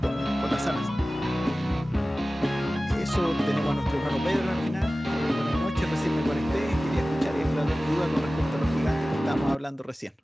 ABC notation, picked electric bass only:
X:1
M:4/4
L:1/8
Q:1/4=126
K:Ebmix
V:1 name="Picked electric bass" clef=bass
D,, D,, D,, B,,, _C,, C,, _G,, C,, | D,, D,, D,, F,, D,, D,, A,, D,, | E,, E,, E,, G,, E,, E,, B,, E,, | E,, E,, E,, E,, E,, E,, E,, E,, |
E,, E,, E,, E,, E,, E,, A,, C,, |]